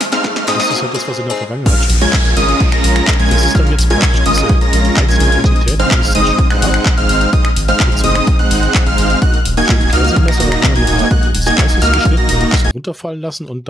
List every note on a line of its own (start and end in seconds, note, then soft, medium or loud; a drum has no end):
0.00 0.18 G#1 loud
0.00 snare medium
0.00 open hi-hat loud
0.00 riser medium
0.12 0.20 G#3 medium
0.12 0.45 G#3 loud
0.12 0.20 C4 medium
0.12 0.45 C4 medium
0.12 0.45 D#4 medium
0.12 0.20 D#4 medium
0.12 0.20 G#4 medium
0.12 0.45 C5 medium
0.12 0.45 F5 loud
0.12 0.45 F6 loud
0.12 snare medium
0.12 closed hi-hat soft
0.24 kick loud
0.24 snare medium
0.24 closed hi-hat medium
0.36 0.45 G#1 medium
0.36 snare medium
0.36 closed hi-hat soft
0.47 0.65 F#1 medium
0.47 0.55 G#3 medium
0.47 0.72 G#3 loud
0.47 0.55 C4 medium
0.47 0.72 C4 medium
0.47 0.55 D#4 medium
0.47 0.72 D#4 medium
0.47 0.56 G#4 medium
0.47 0.72 C5 medium
0.47 0.72 D#5 loud
0.47 0.72 D#6 loud
0.47 snare loud
0.47 open hi-hat loud
0.60 snare medium
0.60 closed hi-hat soft
0.70 0.79 G#3 medium
0.70 0.79 C4 medium
0.70 0.79 D#4 medium
0.70 0.79 F#4 medium
0.94 1.27 G#3 medium
0.94 1.28 C4 medium
0.94 1.28 D#4 medium
0.94 1.28 C5 medium
1.30 1.42 G#3 medium
1.30 1.42 C4 medium
1.30 1.43 D#4 medium
1.30 1.43 G#4 loud
1.66 1.82 G#3 medium
1.66 1.82 C#4 medium
1.66 1.82 F4 medium
1.66 1.82 A#4 medium
1.66 1.82 F5 medium
1.66 1.82 F6 medium
1.66 kick loud
1.66 closed hi-hat medium
1.66 crash loud
1.66 downlifter medium
1.78 closed hi-hat soft
1.90 2.07 A#1 loud
1.90 open hi-hat loud
2.01 2.34 G#3 loud
2.01 2.34 C#4 medium
2.01 2.34 F4 medium
2.01 2.34 A#4 medium
2.01 2.34 G#5 loud
2.01 2.34 G#6 loud
2.01 closed hi-hat soft
2.13 kick loud
2.13 clap loud
2.13 closed hi-hat medium
2.25 2.34 A#1 loud
2.25 closed hi-hat soft
2.37 2.54 G#1 medium
2.37 2.69 G#3 loud
2.37 2.69 C#4 medium
2.37 2.69 F4 medium
2.37 2.69 A#4 medium
2.37 2.69 D#5 loud
2.37 2.69 D#6 loud
2.37 open hi-hat medium
2.49 closed hi-hat soft
2.60 kick loud
2.60 closed hi-hat medium
2.72 3.17 G#3 medium
2.72 3.17 C#4 medium
2.72 3.17 F4 medium
2.72 3.17 A#4 medium
2.72 3.17 A#5 medium
2.72 3.17 A#6 medium
2.72 finger snap medium
2.72 closed hi-hat soft
2.84 3.01 A#1 medium
2.84 open hi-hat loud
2.96 finger snap medium
2.96 closed hi-hat soft
3.08 kick loud
3.08 clap loud
3.08 closed hi-hat medium
3.19 3.28 A#1 medium
3.19 3.52 G#3 loud
3.19 3.52 C#4 medium
3.19 3.52 F4 medium
3.19 3.52 A#4 medium
3.19 3.52 G#5 loud
3.19 3.52 G#6 loud
3.19 closed hi-hat soft
3.31 3.49 A#1 medium
3.31 open hi-hat medium
3.43 closed hi-hat soft
3.55 3.71 G#3 medium
3.55 3.71 C#4 medium
3.55 3.71 F4 medium
3.55 3.71 A#4 medium
3.55 3.71 F5 medium
3.55 3.71 F6 medium
3.55 kick loud
3.55 closed hi-hat medium
3.67 closed hi-hat soft
3.79 3.96 A#1 loud
3.79 open hi-hat loud
3.90 4.23 G#3 loud
3.90 4.23 C#4 medium
3.90 4.23 F4 medium
3.90 4.23 A#4 medium
3.90 4.23 G#5 loud
3.90 4.23 G#6 loud
3.90 closed hi-hat soft
4.02 kick loud
4.02 clap loud
4.02 closed hi-hat medium
4.14 4.23 A#1 loud
4.14 closed hi-hat soft
4.26 4.43 G#1 medium
4.26 4.58 G#3 loud
4.26 4.58 C#4 medium
4.26 4.58 F4 medium
4.26 4.58 A#4 medium
4.26 4.58 D#5 loud
4.26 4.59 D#6 loud
4.26 open hi-hat loud
4.38 finger snap medium
4.38 closed hi-hat soft
4.49 kick loud
4.49 closed hi-hat medium
4.61 5.06 G#3 medium
4.61 5.06 C#4 medium
4.61 5.06 F4 medium
4.61 5.06 A#4 medium
4.61 5.06 A#5 medium
4.61 5.06 A#6 medium
4.61 closed hi-hat soft
4.73 4.90 A#1 medium
4.73 open hi-hat loud
4.85 closed hi-hat soft
4.97 kick loud
4.97 clap loud
4.97 closed hi-hat medium
5.08 5.17 A#1 medium
5.08 5.41 G#3 loud
5.08 5.41 C#4 medium
5.08 5.41 F4 medium
5.08 5.41 A#4 medium
5.08 5.41 G#5 loud
5.08 5.41 G#6 loud
5.08 closed hi-hat soft
5.20 5.38 A#1 medium
5.20 open hi-hat medium
5.32 closed hi-hat soft
5.44 5.60 G#3 medium
5.44 5.60 C4 medium
5.44 5.60 D#4 medium
5.44 5.60 C5 medium
5.44 5.60 D#5 loud
5.44 5.60 D#6 medium
5.44 kick loud
5.44 closed hi-hat medium
5.56 closed hi-hat soft
5.68 5.85 G#1 loud
5.68 open hi-hat loud
5.79 6.12 G#3 loud
5.79 6.12 C4 medium
5.79 6.12 D#4 medium
5.79 6.12 C5 medium
5.79 6.12 F5 loud
5.79 6.12 F6 loud
5.79 closed hi-hat soft
5.91 kick loud
5.91 clap loud
5.91 closed hi-hat medium
6.03 6.12 G#1 medium
6.03 closed hi-hat soft
6.15 6.32 F#1 medium
6.15 6.48 G#3 loud
6.15 6.47 C4 medium
6.15 6.48 D#4 medium
6.15 6.47 C5 medium
6.15 6.48 D#5 loud
6.15 6.48 D#6 loud
6.15 open hi-hat loud
6.27 closed hi-hat soft
6.38 kick loud
6.38 closed hi-hat medium
6.50 6.95 G#3 medium
6.50 6.95 C4 medium
6.50 6.95 D#4 medium
6.50 6.95 C5 medium
6.50 6.95 F#5 medium
6.50 6.95 F#6 medium
6.50 finger snap medium
6.50 closed hi-hat soft
6.62 6.79 G#1 medium
6.62 open hi-hat loud
6.74 finger snap medium
6.74 closed hi-hat soft
6.86 kick loud
6.86 clap loud
6.86 closed hi-hat medium
6.97 7.06 G#1 medium
6.97 7.30 G#3 loud
6.97 7.30 C4 medium
6.97 7.30 D#4 medium
6.97 7.30 C5 medium
6.97 7.30 F5 loud
6.97 7.30 F6 loud
6.97 closed hi-hat soft
7.09 7.27 G#1 medium
7.09 open hi-hat loud
7.21 closed hi-hat soft
7.33 7.49 G#3 medium
7.33 7.49 C4 medium
7.33 7.49 D#4 medium
7.33 7.49 C5 medium
7.33 7.49 D#5 medium
7.33 7.49 D#6 medium
7.33 kick loud
7.33 closed hi-hat medium
7.45 finger snap medium
7.45 closed hi-hat soft
7.56 7.74 G#1 loud
7.56 open hi-hat loud
7.68 8.01 G#3 loud
7.68 8.01 C4 medium
7.68 8.01 D#4 medium
7.68 8.01 C5 medium
7.68 8.01 F5 loud
7.68 8.01 F6 loud
7.68 closed hi-hat soft
7.80 kick loud
7.80 clap loud
7.80 closed hi-hat medium
7.92 8.01 G#1 medium
7.92 closed hi-hat soft
8.04 8.21 F#1 medium
8.04 8.36 G#3 loud
8.04 8.36 C4 medium
8.04 8.36 D#4 medium
8.04 8.36 C5 medium
8.04 8.36 D#5 loud
8.04 8.36 D#6 loud
8.04 open hi-hat loud
8.15 finger snap medium
8.15 closed hi-hat soft
8.27 kick loud
8.27 closed hi-hat medium
8.39 8.84 G#3 medium
8.39 8.84 C4 medium
8.39 8.84 D#4 medium
8.39 8.84 C5 medium
8.39 8.84 F#5 medium
8.39 8.84 F#6 medium
8.39 closed hi-hat soft
8.51 8.68 G#1 medium
8.51 open hi-hat loud
8.63 closed hi-hat soft
8.75 kick loud
8.75 clap loud
8.75 closed hi-hat medium
8.86 8.95 G#1 medium
8.86 9.19 G#3 loud
8.86 9.19 C4 medium
8.86 9.19 D#4 medium
8.86 9.19 C5 medium
8.86 9.19 F5 loud
8.86 9.19 F6 loud
8.86 closed hi-hat soft
8.98 9.15 G#1 loud
8.98 open hi-hat medium
9.10 closed hi-hat soft
9.22 9.38 A#3 medium
9.22 9.38 D#4 medium
9.22 9.38 F#4 medium
9.22 9.38 D#5 medium
9.22 9.38 F#5 medium
9.22 9.38 F#6 loud
9.22 kick loud
9.22 closed hi-hat medium
9.34 closed hi-hat soft
9.45 9.63 D#1 loud
9.45 open hi-hat loud
9.57 9.90 A#3 medium
9.57 9.90 D#4 medium
9.57 9.90 F#4 medium
9.57 9.90 D#5 medium
9.57 9.90 G#5 loud
9.57 9.90 G#6 loud
9.57 closed hi-hat soft
9.69 kick loud
9.69 clap loud
9.69 closed hi-hat medium
9.81 9.90 D#1 medium
9.81 closed hi-hat soft
9.93 10.10 C#2 medium
9.93 10.25 A#3 loud
9.93 10.25 D#4 medium
9.93 10.25 F#4 medium
9.93 10.25 D#5 medium
9.93 10.25 F5 loud
9.93 10.25 F6 loud
9.93 open hi-hat medium
10.05 closed hi-hat soft
10.16 kick loud
10.16 closed hi-hat medium
10.28 10.73 A#3 medium
10.28 10.73 D#4 medium
10.28 10.73 F#4 medium
10.28 10.73 D#5 medium
10.28 10.73 A#5 medium
10.28 10.73 A#6 medium
10.28 finger snap medium
10.28 closed hi-hat soft
10.40 10.57 D#1 medium
10.40 open hi-hat loud
10.52 finger snap medium
10.52 closed hi-hat soft
10.64 kick loud
10.64 clap loud
10.64 closed hi-hat medium
10.75 10.84 D#1 medium
10.75 11.08 A#3 loud
10.75 11.08 D#4 medium
10.75 11.08 F#4 medium
10.75 11.08 D#5 medium
10.75 11.08 G#5 loud
10.75 11.08 G#6 loud
10.75 closed hi-hat soft
10.87 11.04 D#1 medium
10.87 open hi-hat medium
10.99 closed hi-hat soft
11.11 11.27 A#3 medium
11.11 11.27 D#4 medium
11.11 11.27 F#4 medium
11.11 11.27 D#5 medium
11.11 11.27 F#5 medium
11.11 11.27 F#6 medium
11.11 kick loud
11.11 closed hi-hat medium
11.23 closed hi-hat soft
11.34 11.52 D#1 loud
11.34 open hi-hat loud
11.46 11.79 A#3 loud
11.46 11.79 D#4 medium
11.46 11.79 F#4 medium
11.46 11.79 D#5 medium
11.46 11.79 G#5 loud
11.46 11.79 G#6 loud
11.46 closed hi-hat soft
11.58 kick loud
11.58 clap loud
11.58 closed hi-hat medium
11.70 11.79 D#1 medium
11.70 closed hi-hat soft
11.82 11.99 C#2 medium
11.82 12.14 A#3 loud
11.82 12.14 D#4 medium
11.82 12.14 F#4 medium
11.82 12.14 D#5 medium
11.82 12.14 F5 loud
11.82 12.14 F6 loud
11.82 open hi-hat medium
11.94 finger snap medium
11.94 closed hi-hat soft
12.05 kick loud
12.05 closed hi-hat medium
12.17 12.62 A#3 medium
12.17 12.62 D#4 medium
12.17 12.62 F#4 medium
12.17 12.62 D#5 medium
12.17 12.62 A#5 medium
12.17 12.62 A#6 medium
12.17 closed hi-hat soft
12.29 12.46 D#1 medium
12.29 open hi-hat loud
12.41 closed hi-hat soft
12.52 kick loud
12.52 clap loud
12.52 closed hi-hat medium
12.64 12.71 D#1 medium
12.64 12.71 A#3 loud
12.64 12.71 D#4 medium
12.64 12.71 F#4 medium
12.64 12.71 D#5 medium
12.64 12.71 G#5 loud
12.64 12.71 G#6 loud
12.64 closed hi-hat soft